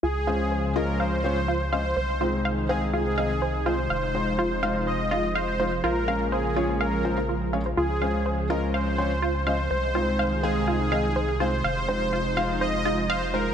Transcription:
0.03 C#2 C#3 F3 G#3 F4 G#4 C5
0.27 G#3 C#4 F4 C5 F5
0.52 C5
0.76 G#3 C#4 F4 A#4 D#5
1.00 C5 F5
1.24 G#3 C#4 F4 C5 C#5
1.48 F4
1.72 G#3 C#4 F4 C5 D#5 F5
1.97 C2 C3 D#3 D#4 G#4 C5
2.21 G#3 C4 D#4 F4 C5
2.45 F5
2.69 G#3 C4 D#4 G#4 C5 F5
2.93 F4 G#4
3.18 G#3 C4 D#4 D#5 F5
3.42 C5
3.66 G#3 C4 D#4 F4 C5 F5
3.90 F1 F3 F4 F5
4.14 G#3 D#4 F4 C5
4.39 F4
4.63 G#3 D#4 F4 F5
4.87 C5 D#5
5.11 G#3 D#4 F4 D#5
5.35 C5 F5
5.60 G#3 D#4 F4 C5 F5
5.84 A#1 C#3 A#3 F4 A#4
6.08 G#3 C#4 F4 A#4 F5
6.32 G#4 C5
6.56 G#3 C#4 F4 C#5
6.81 A#4 F5
7.05 G#3 C#4 F4 C5
7.18 F4
7.29 F4
7.53 G#3 C#4 F4 C#5 F5
7.66 C5
7.77 C#2 F4 G#4 C5
8.02 G#3 C#4 F4 C5 F5
8.26 C5
8.50 G#3 C#4 F4 A#4 D#5
8.74 C5 F5
8.98 G#3 C#4 F4 C5 C#5
9.22 F4
9.47 G#3 C#4 F4 C5 D#5 F5
9.71 C2 C3 D#3 G#3 D#4 G#4 C5
9.95 G#3 C4 D#4 F4 C5
10.19 F5
10.43 G#3 C4 D#4 G#4 C5 F5
10.68 F4 G#4
10.92 G#3 C4 D#4 D#5 F5
11.16 C5
11.40 G#3 C4 D#4 F4 C5 F5
11.64 F1 F3 G#3 D#4 F4 F5
11.89 G#3 D#4 F4 C5
12.13 F4
12.37 G#3 D#4 F4 F5
12.61 C5 D#5
12.85 G#3 D#4 F4 D#5
13.09 C5 F5
13.34 G#3 D#4 F4 A#4 C5 F5

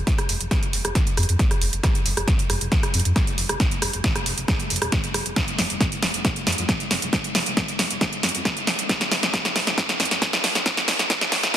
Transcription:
0.07 kick, snare, closed hi-hat
0.18 cross-stick, closed hi-hat
0.29 F1, open hi-hat
0.41 F1, closed hi-hat
0.51 kick, cross-stick, snare, closed hi-hat
0.63 closed hi-hat
0.73 F1, open hi-hat
0.85 F1, cross-stick, closed hi-hat
0.95 kick, snare, closed hi-hat
1.07 closed hi-hat
1.17 F2, cross-stick, open hi-hat
1.23 closed hi-hat
1.29 F2, closed hi-hat
1.39 kick, snare, closed hi-hat
1.51 cross-stick, closed hi-hat
1.61 F1, open hi-hat
1.73 F1, closed hi-hat
1.83 kick, cross-stick, snare, closed hi-hat
1.95 closed hi-hat
2.06 F1, open hi-hat
2.17 F1, cross-stick, closed hi-hat
2.28 kick, snare, closed hi-hat
2.39 closed hi-hat
2.50 F1, cross-stick, open hi-hat
2.61 F1, closed hi-hat
2.72 kick, snare, closed hi-hat
2.83 cross-stick, closed hi-hat
2.94 F2, open hi-hat
3.00 closed hi-hat
3.05 F2, closed hi-hat
3.16 kick, cross-stick, snare, closed hi-hat
3.27 closed hi-hat
3.38 F1, open hi-hat
3.49 F1, cross-stick, closed hi-hat
3.60 kick, snare, closed hi-hat
3.71 closed hi-hat
3.82 F1, cross-stick, open hi-hat
3.93 F1, closed hi-hat
4.04 kick, snare, closed hi-hat
4.16 cross-stick, closed hi-hat
4.26 F1, open hi-hat
4.38 F1, closed hi-hat
4.48 kick, cross-stick, snare, closed hi-hat
4.60 closed hi-hat
4.70 F1, open hi-hat
4.76 closed hi-hat
4.82 D#1, cross-stick, closed hi-hat
4.92 kick, snare, closed hi-hat
5.04 closed hi-hat
5.14 F1, cross-stick, open hi-hat
5.26 F1, closed hi-hat
5.36 kick, snare, closed hi-hat
5.48 closed hi-hat
5.58 F1, snare, open hi-hat
5.70 F1, closed hi-hat
5.81 kick, snare, closed hi-hat
5.92 closed hi-hat
6.03 F1, snare, open hi-hat
6.14 F1, closed hi-hat
6.25 kick, snare, closed hi-hat
6.36 closed hi-hat
6.47 F2, snare, open hi-hat
6.52 closed hi-hat
6.58 F2, closed hi-hat
6.69 kick, snare, closed hi-hat
6.80 closed hi-hat
6.91 F1, snare, open hi-hat
7.02 F1, closed hi-hat
7.13 kick, snare, closed hi-hat
7.24 closed hi-hat
7.35 F1, snare, open hi-hat
7.46 F1, closed hi-hat
7.57 kick, snare, closed hi-hat
7.68 closed hi-hat
7.79 F1, snare, open hi-hat
7.90 F1, closed hi-hat
8.01 kick, snare, closed hi-hat
8.13 closed hi-hat
8.23 F2, snare, open hi-hat
8.29 closed hi-hat
8.35 F2, closed hi-hat
8.45 kick, snare, closed hi-hat
8.57 closed hi-hat
8.67 F1, snare, open hi-hat
8.79 F1, closed hi-hat
8.89 kick, snare, closed hi-hat
9.01 snare, closed hi-hat
9.11 F1, snare, open hi-hat
9.23 F1, snare, closed hi-hat
9.34 kick, snare, closed hi-hat
9.45 snare, closed hi-hat
9.56 F1, snare, open hi-hat
9.67 F1, snare, closed hi-hat
9.78 kick, snare, closed hi-hat
9.89 snare, closed hi-hat
10.00 F2, snare, open hi-hat
10.05 closed hi-hat
10.11 F2, snare, closed hi-hat
10.22 kick, snare, closed hi-hat
10.33 snare, closed hi-hat
10.44 F1, snare, open hi-hat
10.55 F1, snare, closed hi-hat
10.66 kick, snare, closed hi-hat
10.77 snare, closed hi-hat
10.88 F1, snare, open hi-hat
10.99 F1, snare, closed hi-hat
11.10 kick, snare, closed hi-hat
11.21 snare, closed hi-hat
11.32 F1, snare, open hi-hat
11.43 F1, snare, closed hi-hat

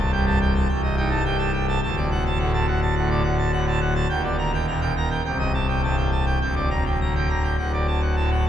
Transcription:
Already playing: C1 C2
0.00 A5
0.12 G2 G5
0.26 A5
0.41 G5
0.55 A5
0.69 C1 C2 G5
0.83 D#5
0.97 D#4 G5
1.11 A5
1.25 G2 G5
1.38 A5
1.53 G5
1.68 A5
1.83 D1 D2 A5
1.97 D5
2.12 F#5
2.26 A5
2.39 A2 F#5
2.54 A5
2.68 F#5
2.82 A5
2.97 A2 F#5
3.10 D5
3.24 F#5
3.38 A5
3.53 A2 F#5
3.67 A5
3.81 F#5
3.96 A5
4.09 D#1 D#2 G5
4.24 D5
4.38 A#5
4.54 G5
4.67 A#2 A#5
4.81 G5
4.97 A#5
5.10 G5
5.25 C1 C2 G5
5.39 D#5
5.54 A5
5.68 G5
5.83 G2 A5
5.97 G5
6.12 A5
6.26 G5
6.41 D1 D2 G5
6.56 D5
6.70 A#5
6.86 G5
7.01 D3 A#5
7.15 G5
7.29 A#5
7.43 G5
7.58 D1 D2 F#5
7.73 D5
7.87 A5
8.02 F#5
8.16 A2 A5
8.32 F#5

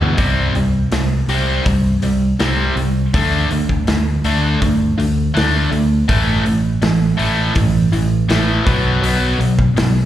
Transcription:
Already playing: D2 E2 B2 E3
0.00 floor tom
0.18 C2 C3 G3 C4, kick, open hi-hat
0.54 C2 C3 G3, open hi-hat
0.91 C2 C3 G3, snare, open hi-hat
1.28 C2 C3 G3 C4, open hi-hat
1.65 C2 C3 G3, kick, open hi-hat
2.02 C2 C3 G3, open hi-hat
2.39 C2 C3 G3 C4, snare, open hi-hat
2.76 C2 C3 G3, open hi-hat
3.14 D2 D3 A3 D4, kick, open hi-hat
3.51 D2 D3 A3, open hi-hat
3.69 kick
3.87 D2 D3 A3, snare, open hi-hat
4.24 D2 D3 A3 D4, open hi-hat
4.61 D2 D3 A3, kick, open hi-hat
4.98 D2 D3 A3, open hi-hat
5.34 D2 D3 A3 D4, snare, open hi-hat
5.71 D2 D3 A3, open hi-hat
6.08 A1 A2 E3 A3, kick, open hi-hat
6.44 A1 A2 E3, open hi-hat
6.82 A1 A2 E3, snare, open hi-hat
7.17 A1 A2 E3 A3, open hi-hat
7.55 A1 A2 E3, kick, open hi-hat
7.92 A1 A2 E3, open hi-hat
8.28 A1 A2 E3 A3, snare, open hi-hat
8.65 B1 B2 F#3 B3, kick, open hi-hat
9.02 B1 B2 F#3 B3, open hi-hat
9.39 B1 B2 F#3, open hi-hat
9.59 kick
9.74 B1 B2 F#3, snare, open hi-hat

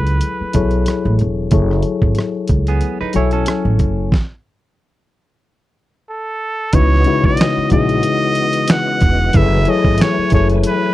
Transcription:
Already playing: C#2 F#3 E4 G#4 A4 B4
0.07 closed hi-hat
0.21 closed hi-hat
0.41 muted upright bass stroke
0.53 B1 F#3 E4 G#4 A4 C#5, kick, closed hi-hat
0.71 closed hi-hat
0.86 cross-stick, closed hi-hat
1.05 A1
1.19 E1, closed hi-hat
1.51 F#1 F#3 E4 G#4 A4 C#5, kick, closed hi-hat
1.71 cross-stick
1.83 closed hi-hat
2.02 G#1, kick
2.15 cross-stick, closed hi-hat
2.48 C#2, kick, closed hi-hat
2.67 B3 G#4, closed hi-hat
2.81 closed hi-hat
3.01 D#4 B4, muted upright bass stroke
3.13 B1 F#3 E4 A4 C#5 G#5, closed hi-hat
3.31 C#4 A4, closed hi-hat
3.46 cross-stick, closed hi-hat
3.65 A1
3.79 F#1, kick, closed hi-hat
4.12 kick, snare
6.09 A4
6.73 C#2 C#3 E3 G#3 B3 D#4 E4 F#4 B4 C#5 D#5, kick, closed hi-hat
6.94 snare
7.04 C#3 G#3 D#4 E4 F#4 B4, closed hi-hat
7.14 C#5
7.24 B1 D#5, kick
7.37 snare, closed hi-hat
7.42 finger snap
7.57 muted upright bass stroke
7.70 A#1 C#3 G#3 D#4 E4 F#4 G#4 D#5, kick, closed hi-hat
7.89 closed hi-hat
8.03 closed hi-hat
8.35 closed hi-hat
8.53 closed hi-hat
8.68 F#5, finger snap, snare, closed hi-hat
9.01 E1, kick, closed hi-hat
9.33 F#1 F#3 A3 E4 G#4 A4 B4 E5 G#5, kick, closed hi-hat
9.55 snare
9.65 F#3 E4 G#4 A4 C#5, closed hi-hat
9.70 D#5
9.84 G#1, kick
9.98 C#5, snare, closed hi-hat
10.02 finger snap
10.18 muted upright bass stroke
10.30 F#1 F#3 E4 G#4 A4 C#5, kick, closed hi-hat
10.35 C#5
10.50 closed hi-hat
10.64 closed hi-hat
10.68 B4

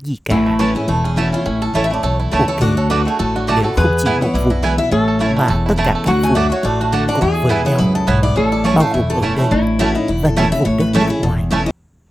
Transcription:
0.30 A1 A2 E3 E4
0.46 A3
0.59 E3 A3 C#4 E4 B4 C#5 A5
0.75 C#4 E4 G#4
0.88 E1 E2 A3 A4
1.04 C#4 G#4
1.16 E3 A3 C#4 E4 F#4 C#5 A5
1.32 C#4 E4 F4
1.46 A1 A2 C#4 E4
1.62 A4
1.74 A1 E3 A3 C#4 E4 C#5 A5
1.84 E5
1.90 A3 C#4 E4 D5
2.03 B1 E2 A4 C#5
2.20 E4
2.31 C#2 E3 A3 C#4 E4 A4 C#5 A5
2.48 A4 C#5
2.61 D2 D3 D4 F#4 D5
2.77 A4 C#5
2.90 D3 A3 D4 F#4 B4 D5 A5
3.05 A3 D4 F#4 G#4
3.19 A1 A2 A4
3.36 D4 F#4
3.47 D3 A3 D4 F#4 D5 A5
3.64 D4 F#4 A4
3.77 E2 B3 G#4 B4
4.05 E3 G#3 B3 E4 B4 G#5
4.21 B3 E4 C#5
4.34 B1 B2 E4 D5
4.50 E4 F#4
4.62 E3 G#3 B3 E4 B4 G#5
4.78 B3 E4 E5
4.91 A1 A2 C#4 A4 C#5
5.08 A4
5.19 E3 A3 C#4 E4 C#5 A5
5.37 A3
5.48 E1 E2 A4
5.66 E4
5.76 E3 A3 C#4 E4 C#5 A5
5.95 A4
6.06 D2 D3 F#3 F#4 F#5
6.23 A3 G#5
6.34 D3 F#3 A3 D4 F#4 D5 E5 A5
6.50 D4 F#4 C#5
6.63 A1 A2 A3 D5
6.81 D4 F#4
6.92 D3 A3 D4 F#4 A4 D5 A5
7.08 D4 F#4 D5
7.21 E2 E4 G#4 E5
7.49 E3 G#3 B3 E4 B4 G#5
7.65 B3 E4 C#5
7.78 C#2 F#2 E4 B4
7.95 E4 A4
8.07 B1 G#2 B3 E4 B4 C#5 G#5
8.23 E4 D5
8.36 A1 A2 C#4 A4 C#5
8.52 A4 D5
8.64 E3 A3 C#4 E4 C#5 E5 A5
8.80 A3 C#4 E4 F5
8.93 E1 E2 E4 E5
9.10 A3 A4
9.22 E3 A3 C#4 E4 C#5 A5
9.38 A3 C#4 E4
9.51 A1 A2 E4
9.79 E3 A3 C#4 E4 F#4 C#5 A5
9.95 C#4 D#4 E4
10.08 E1 E2 E4
10.25 A4
10.36 E3 A3 C#4 E4 C#5 A5
10.52 C#4 E4 E5
10.65 A1 A2 C#5
10.80 B4
10.93 E3 A3 C#4 E4 A4 C#5 A5
11.10 C#4 E4 G#4
11.23 E1 E2 A4
11.51 E3 A3 C#4 E4 C#5 A5
11.66 E4 D#5

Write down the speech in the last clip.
gì cả. Ok, nếu không chỉ một vùng mà tất cả các vùng cùng với nhau, bao gồm ở đây và những vùng đất nước ngoài.